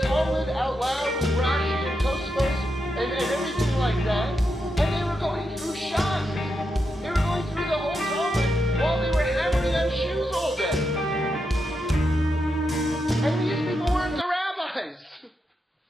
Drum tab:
HH |x-xx-xx-xx-x|x-xx-xx-xx-x|x-xx-xx-xx-x|
SD |---o-----o--|---o-----o--|---o-o---o--|
BD |o----oo----o|o----oo----o|o----oo----o|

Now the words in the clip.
Talmud out loud with Rashi and Tosfos and, and everything like that. And they were going through Shas. They were going through the whole Talmud while they were hammering on shoes all day. And these people weren't the rabbis.